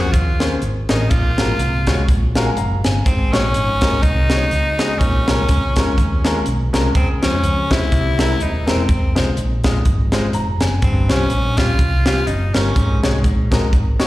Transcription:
0.01 F#4
0.12 D#2 F4, kick, closed hi-hat
0.40 A#3 C#4 G#4 C5, snare, closed hi-hat
0.62 G#1, closed hi-hat
0.89 A1 A#3 C#4 D#4 G#4 D#5, snare, closed hi-hat
1.11 A#1 A#2 F4, kick, closed hi-hat
1.38 G#1 G#3 F4 F#4 A#4, snare, closed hi-hat
1.59 C2, closed hi-hat
1.87 G#3 F4 F#4 C#5, kick, snare, closed hi-hat
2.08 A#1, kick, closed hi-hat
2.35 G#3 F4 F#4 A#4 F5, snare, closed hi-hat
2.46 G#5
2.57 F#1 F5 A#5, closed hi-hat
2.84 G1 G#5, snare, closed hi-hat
3.06 G#1 G#2 C4, kick, closed hi-hat
3.32 A#1 G#3 C#4 D#4 F#4 C#5, snare, closed hi-hat
3.54 G#1, closed hi-hat
3.81 G#3 D#4 F#4 A#4, kick, snare, closed hi-hat
4.03 C2 D#4, kick, closed hi-hat
4.30 G#3 D#4 F#4 C#5, snare, closed hi-hat
4.51 C#2, closed hi-hat
4.79 G#3 D#4 F#4 D#5, snare, closed hi-hat
4.99 A#1 A#2 C#4, kick, closed hi-hat
5.28 C2 G#3 C#4 F4 A#4, snare, closed hi-hat
5.49 C#2, kick, closed hi-hat
5.76 G#3 C#4 F4 A#4, kick, snare, closed hi-hat
5.98 D#2, kick, closed hi-hat
6.24 G#3 C#4 F4 A#4, snare, closed hi-hat
6.46 B1, closed hi-hat
6.73 C2 G#3 C#4 F4 A#4, snare, closed hi-hat
6.95 C#2 C#3 C4, kick, closed hi-hat
7.22 F2 G#3 C#4 F4 C5, snare, closed hi-hat
7.43 C#2, closed hi-hat
7.70 G#3 C#4 E4 F4 C5, kick, snare, closed hi-hat
7.92 C2 C3, kick, closed hi-hat
8.18 G#3 C4 E4 A#4, snare, closed hi-hat
8.40 D#1 D#4, closed hi-hat
8.66 E1 G#3 C4 E4 A#4, snare, closed hi-hat
8.89 F1, kick, closed hi-hat
9.15 C2 G#3 D#4 F4 C5, snare, closed hi-hat
9.37 A#1, closed hi-hat
9.64 G#3 D#4 F4 D#5, kick, snare, closed hi-hat
9.85 G#1, kick, closed hi-hat
10.12 G#3 D#4 F4 C5, snare, closed hi-hat
10.33 F1 A#5, closed hi-hat
10.60 F#1 G#5, snare, closed hi-hat
10.82 G1 G2 C4, kick, closed hi-hat
11.09 C2 G3 C#4 F4 C5, snare, closed hi-hat
11.30 A#1, closed hi-hat
11.57 G3 C#4 F4 G4, kick, snare, closed hi-hat
11.79 C2, kick, closed hi-hat
12.06 G3 C#4 F4 G4, snare, closed hi-hat
12.27 F#1 D#4, closed hi-hat
12.54 G1 G3 C#4 F4 A#4, snare, closed hi-hat
12.76 G#1 G#2, kick, closed hi-hat
13.03 C2 G#3 D#4 F#4 C#5, snare, closed hi-hat
13.24 A#1, kick, closed hi-hat
13.51 G#3 D#4 F#4 A#4, kick, snare, closed hi-hat
13.73 G#1, kick, closed hi-hat
13.99 G#3 D#4 F#4 C#5, snare, closed hi-hat

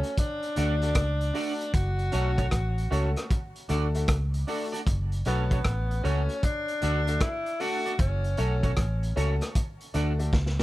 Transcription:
Already playing: C#4
0.03 closed hi-hat
0.17 D4, kick, closed hi-hat
0.43 closed hi-hat
0.56 D2 A3 D4 F#4 A4 D5, closed hi-hat
0.82 A3 D4 F#4 A4, closed hi-hat
0.95 C#2, kick, cross-stick, closed hi-hat
1.21 closed hi-hat
1.34 A3 D4 F#4 A4 D5, open hi-hat
1.60 closed hi-hat
1.74 F#1 F#4, kick, closed hi-hat
1.99 closed hi-hat
2.12 B1 A3 C#4 F#4 A4 C#5, closed hi-hat
2.38 C#4 F#4 A4 C#5, kick, closed hi-hat
2.51 A1, kick, cross-stick, closed hi-hat
2.78 closed hi-hat
2.91 C#2 A3 C#4 F#4 A4 C#5, closed hi-hat
3.16 cross-stick, closed hi-hat
3.31 kick, closed hi-hat
3.56 closed hi-hat
3.69 D2 A3 D4 F#4 A4 D5, closed hi-hat
3.95 A3 D4 F#4 A4, closed hi-hat
4.08 C#2, kick, cross-stick, closed hi-hat
4.34 closed hi-hat
4.47 A3 D4 F#4 A4 D5, open hi-hat
4.72 D4 F#4 A4 D5, closed hi-hat
4.87 F#1, kick, closed hi-hat
5.12 closed hi-hat
5.25 B1 A3 B3 C#4 F#4 A4 C#5, closed hi-hat
5.51 C#4 F#4 A4 C#5, kick, closed hi-hat
5.64 A1, kick, cross-stick, closed hi-hat
5.91 closed hi-hat
6.04 C#2 A3 C#4 F#4 A4 C#5, closed hi-hat
6.29 closed hi-hat
6.43 D4, kick, closed hi-hat
6.68 closed hi-hat
6.82 D2 A3 D4 F#4 A4 D5, closed hi-hat
7.07 A3 D4 F#4 A4, closed hi-hat
7.20 E4, kick, cross-stick, closed hi-hat
7.46 closed hi-hat
7.60 A3 D4 F#4 A4 D5, open hi-hat
7.86 D4 F#4 A4 D5, closed hi-hat
7.99 F#1 C#4, kick, closed hi-hat
8.24 closed hi-hat
8.37 B1 A3 C#4 F#4 A4 C#5, closed hi-hat
8.63 C#4 F#4 A4 C#5, kick, closed hi-hat
8.77 A1, kick, cross-stick, closed hi-hat
9.03 closed hi-hat
9.16 C#2 A3 C#4 F#4 A4 C#5, closed hi-hat
9.41 cross-stick, closed hi-hat
9.55 kick, closed hi-hat
9.81 closed hi-hat
9.94 D2 A3 D4 F#4 A4 D5, closed hi-hat
10.19 A3 D4 F#4 A4, closed hi-hat
10.33 C#2, kick, snare
10.46 snare

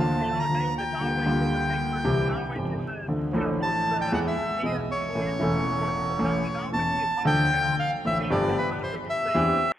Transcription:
Already playing: D2 D3 F3 A#3 F4
0.00 A5
0.39 A#5
0.49 D2 D3 F3 A#3 F4
0.78 G5
1.01 D2 D3 G3 A#3 F4
1.26 D2 D3 G3 A#3 F4
2.04 C2 C3 E3 G3 C4 G4
2.56 G1 G2 E3 G3 C4 G4
3.08 D2 D3 F3 A3 D4 A4
3.32 A1 A2 F3 A3 D4
3.36 A4
3.62 A5
4.01 G5
4.12 E2 E3 G#3 B3 G#4 F#5
4.27 E5
4.63 B1 B2 E3 G#3 B3 G#4 D#5
4.91 C#5
5.15 A1 A2 E3 A3 C#4 A4
5.39 E1 E2 E3 A3 C#4 A4
6.19 A1 A2 E3 A3 C#4 A4
6.72 E1 E2 E3 A3 C#4 A4 A5
7.25 D2 D3 F3 A3 D4 A4 G5
7.79 F5
8.05 A1 A2 F3 A3 D4 A4 E5
8.30 G1 G2 F3 B3 D4 G4 D5
8.58 B4
8.83 C5
9.10 E5
9.34 E2 E3 C4 D4 G4

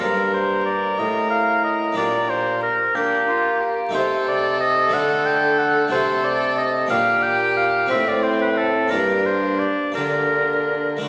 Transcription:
Already playing: A#3 D4
0.00 G2 G4 A#4
0.34 C5
0.66 D5
0.98 A2 D#5
1.30 F5
1.64 D#5
1.92 A#3 D4 G4
1.97 A#2 D5
2.30 C5
2.63 A#4
2.95 A#3 D4 G4
3.28 F4
3.61 G4
3.89 A3 D#4 G4
3.93 C3 A4 C5
4.28 D5
4.60 D#5
4.88 A3 D4 F#4
4.93 D3 F#5
5.26 G5
5.59 F#5
5.88 C3 A3 D4 F#4 A4
5.92 C3 C5
6.25 D5
6.57 D#5
6.86 A#3 D4 G4 F5
6.91 A#2 G4
7.23 G5
7.57 F5
7.86 C4 F#4
7.90 A2 E5
8.08 D5
8.23 C5
8.41 B4
8.57 A4
8.88 A#3 D4 G4 A#4
8.92 G2 D4
9.25 C5
9.60 D5
9.92 A#3 D4 G4 A#4
9.96 D3 D4
10.97 A3 D4 F#4
11.01 D3

